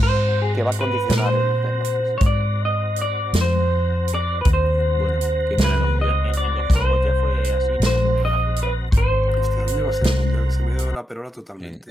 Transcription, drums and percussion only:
0.72 closed hi-hat
1.10 snare, closed hi-hat
1.85 closed hi-hat
2.21 kick, closed hi-hat
2.96 closed hi-hat
3.34 snare, closed hi-hat
4.08 closed hi-hat
4.45 kick, closed hi-hat
5.21 closed hi-hat
5.58 snare, closed hi-hat
6.33 closed hi-hat
6.70 kick, snare, closed hi-hat
7.44 closed hi-hat
7.82 snare, closed hi-hat
8.56 closed hi-hat
8.92 kick, closed hi-hat
9.68 closed hi-hat
10.04 snare, closed hi-hat
10.79 closed hi-hat

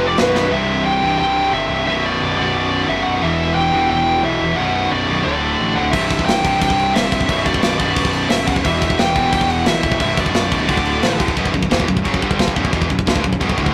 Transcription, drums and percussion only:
0.18 snare, china
0.35 snare
5.93 kick, crash
6.10 kick, crash
6.19 kick
6.28 snare, crash
6.45 kick, crash
6.62 kick, crash
6.70 kick
6.79 crash
6.96 snare, crash
7.12 kick, crash
7.21 kick
7.29 kick, crash
7.46 kick, crash
7.54 kick
7.63 snare, crash
7.80 kick, crash
7.96 kick, crash
8.05 kick
8.13 crash
8.30 snare, crash
8.47 kick, crash
8.56 kick
8.65 kick, crash
8.82 kick, crash
8.90 kick
8.99 snare, crash
9.16 kick, crash
9.33 kick, crash
9.41 kick
9.50 crash
9.66 snare, crash
9.83 kick, crash
9.92 kick
10.00 kick, crash
10.17 kick, crash
10.26 kick
10.34 snare, crash
10.52 kick, crash
10.69 kick, crash
10.77 kick
10.85 crash
11.03 snare, crash
11.20 kick, crash
11.28 kick
11.37 kick, china
11.46 kick
11.54 kick
11.63 kick
11.71 kick, snare, china
11.80 kick
11.88 kick
11.97 kick
12.05 kick, china
12.14 kick
12.22 kick
12.31 kick
12.39 kick, snare, china
12.48 kick
12.56 kick
12.65 kick
12.73 kick, china
12.82 kick
12.90 kick
12.99 kick
13.07 kick, snare, china
13.16 kick
13.24 kick
13.33 kick
13.41 kick, china
13.49 kick
13.58 kick
13.66 kick

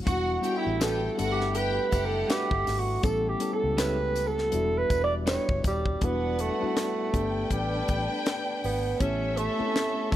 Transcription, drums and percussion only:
0.07 kick, closed hi-hat, tambourine
0.43 closed hi-hat, tambourine
0.81 snare, closed hi-hat, tambourine
1.19 closed hi-hat, tambourine
1.41 snare
1.55 closed hi-hat, tambourine
1.92 kick, closed hi-hat, tambourine
2.30 snare, closed hi-hat, tambourine
2.51 kick
2.67 snare, open hi-hat, tambourine
3.03 kick, closed hi-hat, tambourine
3.40 closed hi-hat, tambourine
3.78 snare, closed hi-hat, tambourine
4.15 closed hi-hat, tambourine
4.38 snare
4.52 closed hi-hat, tambourine
4.90 kick, closed hi-hat, tambourine
5.27 snare, closed hi-hat, tambourine
5.49 kick
5.64 kick, closed hi-hat, tambourine
5.86 kick
6.01 kick, closed hi-hat
6.39 closed hi-hat
6.77 snare, closed hi-hat
7.14 kick, closed hi-hat
7.50 kick, closed hi-hat
7.88 kick, closed hi-hat
8.26 snare, closed hi-hat
8.64 open hi-hat
9.00 kick, closed hi-hat
9.37 closed hi-hat
9.76 snare, closed hi-hat
10.12 kick

